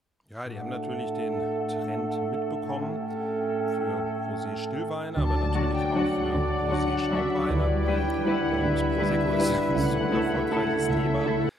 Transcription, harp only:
0.45 2.62 A2 soft
0.45 2.80 D4 soft
0.45 2.78 F#4 soft
0.51 2.75 A4 soft
2.63 5.09 A2 soft
2.67 5.11 C#4 soft
2.72 5.13 G4 soft
2.76 6.66 A4 soft
5.16 6.32 D3 soft
5.35 6.51 A3 soft
5.55 6.70 D4 soft
5.76 6.14 F#4 soft
5.95 6.28 G4 soft
6.15 6.90 F#4 soft
6.33 7.48 D3 soft
6.52 7.51 A3 soft
6.71 7.87 D4 soft
6.92 7.30 F#4 soft
7.11 7.44 G4 soft
7.31 7.51 F#4 soft
7.49 8.62 D3 soft
7.68 8.80 G3 soft
7.88 8.99 D4 soft
8.07 8.44 E4 soft
8.27 8.58 F#4 soft
8.45 9.19 E4 soft
8.64 9.77 D3 soft
8.81 9.77 G3 soft
9.00 9.77 D4 soft
9.20 9.57 E4 soft
9.39 9.71 F#4 soft
9.58 10.31 E4 soft
9.75 10.87 C#3 soft
9.93 11.05 A3 soft
10.12 11.24 C#4 soft
10.32 10.69 E4 soft
10.51 10.83 F#4 soft
10.70 11.44 E4 soft
10.88 11.49 C#3 soft
11.06 11.49 A3 soft
11.26 11.49 C#4 soft
11.45 11.49 E4 soft

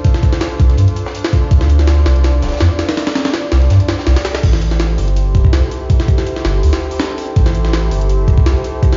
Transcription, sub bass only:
0.60 0.76 C2 loud
0.78 0.87 G2 medium
1.51 2.05 D2 loud
2.06 2.41 C2 loud
2.42 2.51 D1 loud
2.61 2.70 F2 medium
3.52 3.69 C2 medium
3.70 3.79 G2 medium
4.07 4.16 C2 loud
4.43 4.97 A1 loud
4.99 5.34 G1 loud
5.35 5.44 E1 loud
5.53 5.62 C2 medium
6.45 6.61 G1 loud
6.63 6.72 D2 medium
7.36 7.90 A1 loud
7.91 8.27 G1 loud
8.28 8.37 E1 loud
8.46 8.55 C2 loud

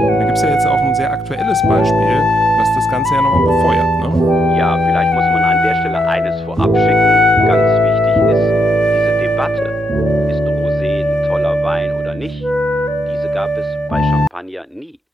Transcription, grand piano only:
0.00 1.62 A1 soft
0.00 1.65 E4 soft
0.00 1.67 G4 soft
0.00 1.71 B4 soft
0.00 1.73 C#5 soft
1.63 3.36 A1 soft
1.63 3.34 E4 soft
1.69 3.37 G4 soft
1.69 3.40 B4 soft
1.75 3.42 C#5 soft
3.33 4.12 E2 soft
3.33 4.15 E4 soft
3.39 4.18 G4 soft
3.39 4.21 B4 soft
3.45 4.25 D5 soft
4.13 6.61 E2 soft
4.13 6.59 E4 soft
4.20 6.62 G4 soft
4.20 6.65 B4 soft
4.26 6.67 D5 soft
6.57 7.35 A1 soft
6.57 7.38 E4 soft
6.63 7.42 G4 soft
6.63 7.44 A4 soft
6.70 7.47 B4 soft
7.36 8.14 A1 soft
7.36 8.17 E4 soft
7.43 8.20 G4 soft
7.43 8.23 A4 soft
7.49 8.26 B4 soft
8.15 9.93 A1 soft
8.15 9.91 E4 soft
8.21 9.96 G4 soft
8.21 9.97 A4 soft
8.28 9.99 B4 soft
9.89 13.80 D2 soft
9.89 13.82 E4 soft
9.95 13.83 F#4 soft
9.95 13.85 A4 soft
10.01 13.86 C#5 soft
13.91 14.27 D2 soft

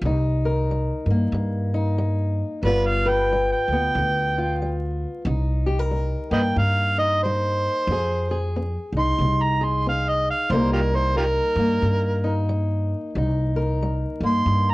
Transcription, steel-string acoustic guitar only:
0.05 0.64 C3 medium
0.05 1.73 D#4 medium
0.45 2.62 A#4 medium
0.71 1.29 G3 medium
1.10 2.65 A#3 medium
1.34 1.94 G2 medium
1.74 2.61 D#4 medium
1.99 2.59 G3 medium
2.64 3.24 G2 medium
2.64 3.30 G3 medium
2.64 3.70 B3 medium
2.64 4.36 F4 medium
3.05 5.24 B4 medium
3.32 3.91 G3 medium
3.72 5.24 B3 medium
3.98 4.57 D3 medium
4.38 5.24 F4 medium
4.61 5.21 G3 medium
5.27 5.87 C3 medium
5.27 6.97 D#4 medium
5.66 5.79 G4 medium
5.79 7.89 A#4 soft
5.91 6.52 G3 medium
6.31 7.88 A#3 medium
6.59 7.19 G2 medium
6.98 7.94 D#4 medium
7.25 7.84 G3 medium
7.91 8.50 F3 medium
7.91 8.30 G#4 medium
8.31 9.60 G#4 medium
8.56 9.16 C4 medium
8.97 10.53 D#4 medium
9.21 9.81 C3 medium
9.61 10.49 G#4 medium
9.87 10.47 C4 medium
10.52 11.12 C3 medium
10.52 11.16 G3 medium
10.52 11.58 A#3 medium
10.52 10.93 D#4 medium
10.52 13.13 A#4 medium
10.94 12.23 D#4 medium
11.16 11.77 G3 medium
11.59 14.21 A#3 medium
11.83 12.44 G2 medium
12.24 13.17 D#4 medium
12.49 13.10 G3 medium
13.16 13.76 C3 medium
13.16 14.74 D#4 medium
13.56 14.74 A#4 medium
13.83 14.42 G3 medium
14.23 14.74 A#3 medium
14.48 14.74 G2 medium

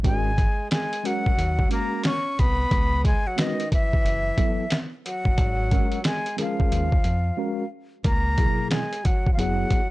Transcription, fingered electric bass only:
0.05 0.46 G#1 loud
1.38 1.63 D#2 medium
2.39 2.64 C2 medium
2.72 3.13 C#2 loud
4.04 4.30 F#1 medium
5.25 5.35 F#1 medium
5.38 5.80 G#1 loud
6.72 6.97 D#2 medium
7.05 7.30 F2 medium
8.05 8.46 C#2 loud
9.38 9.63 F#1 medium

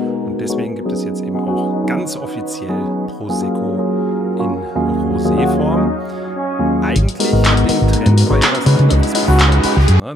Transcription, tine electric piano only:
0.00 0.46 G#3 medium
0.00 0.46 B3 medium
0.00 0.47 D#4 medium
0.00 0.47 F#4 medium
0.00 0.47 A#4 medium
0.49 0.62 G#3 medium
0.49 0.62 B3 medium
0.49 0.62 D#4 medium
0.49 0.62 F#4 medium
0.49 0.62 C#5 medium
0.85 1.32 F#3 medium
0.85 1.32 B3 medium
0.85 1.32 C#4 medium
0.85 1.32 D#4 medium
0.85 1.32 G#4 medium
1.34 1.44 F#3 medium
1.34 1.44 B3 medium
1.34 1.44 C#4 medium
1.34 1.44 D#4 medium
1.34 1.44 G#4 medium
1.47 1.81 F#3 medium
1.47 1.81 B3 medium
1.47 1.81 C#4 medium
1.47 1.81 D#4 medium
1.47 1.81 G#4 medium
1.83 1.97 F#3 medium
1.83 1.97 B3 medium
1.83 1.97 C#4 medium
1.83 1.97 D#4 medium
1.83 1.97 G#4 medium
2.69 3.04 F#3 medium
2.69 3.04 B3 medium
2.69 3.04 C#4 medium
2.69 3.04 D#4 medium
2.69 3.04 G#4 medium
3.29 3.40 F#3 medium
3.29 3.40 A#3 medium
3.29 3.41 C#4 medium
3.29 3.41 F4 medium
3.29 3.41 G#4 loud
3.42 3.75 F#3 medium
3.42 3.75 A#3 medium
3.42 3.76 C#4 medium
3.42 3.76 F4 medium
3.42 3.76 G#4 medium
3.78 4.37 F#3 medium
3.78 4.37 A#3 medium
3.78 4.37 C#4 medium
3.78 4.37 F4 medium
3.78 4.37 G#4 medium
4.39 4.52 F#3 medium
4.39 4.52 A#3 medium
4.39 4.52 C#4 medium
4.39 4.52 F4 medium
4.39 4.52 C#5 medium
4.75 5.22 D#2 medium
4.75 5.22 F#3 medium
4.75 5.22 A#3 medium
4.75 5.22 C#4 medium
4.75 5.22 F4 medium
4.75 5.22 G#4 medium
5.24 5.34 D#2 medium
5.24 5.34 F#3 medium
5.24 5.34 A#3 medium
5.24 5.35 C#4 medium
5.24 5.35 F4 medium
5.24 5.35 G#4 medium
5.37 5.71 D#2 medium
5.37 5.71 F#3 medium
5.37 5.71 A#3 medium
5.37 5.71 C#4 medium
5.37 5.71 F4 medium
5.37 5.71 G#4 medium
5.73 5.87 D#2 medium
5.73 5.87 F#3 medium
5.73 5.87 A#3 medium
5.73 5.87 C#4 medium
5.73 5.87 F4 medium
5.73 5.87 G#4 medium
6.59 6.94 D#2 medium
6.59 6.94 F#3 medium
6.59 6.94 A#3 medium
6.59 6.94 C#4 medium
6.59 6.94 F4 medium
6.59 6.94 G#4 medium
7.19 7.31 G#3 medium
7.19 7.31 B3 medium
7.19 7.31 D#4 medium
7.19 7.31 F#4 medium
7.19 7.31 A#4 loud
7.32 7.66 G#3 medium
7.32 7.66 B3 medium
7.32 7.66 D#4 medium
7.32 7.66 F#4 medium
7.32 7.66 A#4 medium
7.68 8.27 G#3 medium
7.68 8.27 B3 medium
7.68 8.27 D#4 medium
7.68 8.27 F#4 medium
7.68 8.28 A#4 medium
8.30 8.42 G#3 medium
8.30 8.42 B3 medium
8.30 8.42 D#4 medium
8.30 8.43 F#4 medium
8.30 8.43 C#5 medium
8.66 9.12 G#3 medium
8.66 9.12 C#4 medium
8.66 9.12 D#4 medium
8.66 9.12 F#4 medium
8.66 9.12 B4 loud
9.14 9.24 G#3 medium
9.14 9.25 C#4 medium
9.14 9.25 D#4 medium
9.14 9.25 F#4 medium
9.14 9.25 B4 medium
9.27 9.61 G#3 medium
9.27 9.61 C#4 medium
9.27 9.61 D#4 medium
9.27 9.61 F#4 medium
9.27 9.61 B4 medium
9.63 9.77 G#3 medium
9.63 9.77 C#4 medium
9.63 9.77 D#4 medium
9.63 9.77 F#4 medium
9.63 9.77 B4 medium

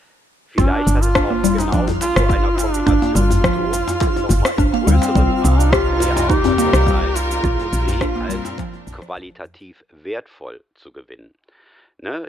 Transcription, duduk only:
0.58 1.03 D4 loud
1.02 1.61 F4 loud
1.59 1.72 D#4 medium
1.73 1.86 D4 medium
2.01 2.59 F4 loud
2.58 3.16 D4 medium
3.15 4.60 F4 loud
4.88 5.61 C4 loud
5.60 5.74 D4 medium
5.73 6.32 F4 loud
6.30 7.17 G4 loud
7.15 9.15 F4 loud

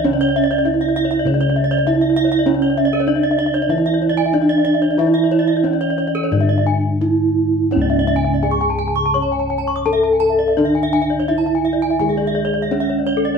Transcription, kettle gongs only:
0.00 1.24 C#2 loud
0.05 1.82 C#4 medium
0.65 0.73 D4 soft
1.25 3.04 C#3 medium
1.86 1.94 D4 soft
2.46 4.29 C#4 medium
3.07 3.15 D4 soft
3.69 5.60 E3 medium
4.33 4.41 D4 soft
4.98 6.97 E4 medium
5.64 5.72 D4 medium
6.32 8.39 G#2 medium
7.01 7.09 D4 soft
7.71 9.82 C#4 medium
7.76 11.99 C#2 loud
8.43 8.51 D4 soft
9.86 9.94 D4 soft
10.57 11.27 D4 medium
11.28 11.36 D4 soft
12.00 13.37 D3 medium
12.71 12.79 D4 soft

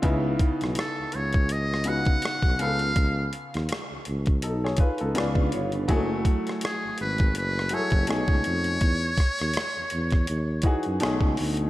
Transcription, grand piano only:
0.02 1.17 C#3 loud
0.02 1.17 B3 medium
0.02 1.18 D#4 medium
0.02 1.18 E4 loud
1.85 2.57 C#3 medium
1.85 2.58 B3 medium
1.85 2.60 D#4 medium
1.85 2.60 F#4 medium
2.59 3.77 C#3 medium
2.59 3.78 B3 medium
2.59 3.78 F4 medium
2.59 3.79 A4 medium
4.43 4.62 D#4 soft
4.43 4.62 A4 medium
4.64 4.79 G#4 medium
4.64 4.79 C#5 medium
4.80 4.99 F4 medium
4.80 4.99 B4 medium
5.00 5.35 D#4 soft
5.00 5.35 A4 medium
5.15 5.75 C#3 medium
5.15 5.76 B3 medium
5.15 5.76 F4 medium
5.15 5.77 D5 medium
5.88 7.02 F#3 loud
5.88 7.04 A3 loud
5.88 7.03 E4 medium
5.88 7.03 G#4 loud
7.71 8.08 F#3 medium
7.71 8.08 E4 medium
7.71 8.09 G#4 medium
7.71 8.10 A4 medium
8.07 8.68 B2 medium
8.07 8.68 A3 medium
8.07 8.69 C#4 medium
8.07 8.69 D#4 medium
8.07 8.70 G#4 medium
10.63 11.01 E3 medium
10.63 11.01 D#4 medium
10.63 11.02 F#4 medium
10.63 11.02 G#4 medium
11.00 11.61 B2 medium
11.00 11.61 A3 medium
11.00 11.62 C#4 medium
11.00 11.62 D#4 medium
11.00 11.63 G#4 medium

